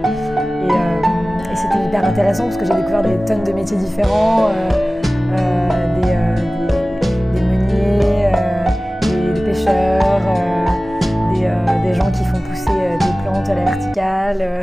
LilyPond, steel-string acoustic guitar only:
\new Staff \with { instrumentName = "Steel-string acoustic guitar" } { \time 6/8 \key e \dorian \tempo 4. = 60 << { a8 d'8 a8 a8 cis'8 a8 | cis'8 e'8 cis'2 | b8 e'8 b8 d'8 fis'8 d'8 | cis'8 e'8 cis'8 a8 dis'8 a8 |
b8 e'8 b8 a8 d'8 a8 | <e cis' e' a'>8 e'8 cis'4. a'8 | d'8 fis'8 d'8 b8 d'8 b8 | } \\ { d4. fis,4. | a,4. a,8 g,8 fis,8 | e,4. b,4. | a,4. b,4. |
g,4. d4. | a,4. e4. | b,4. g,4. | } >> }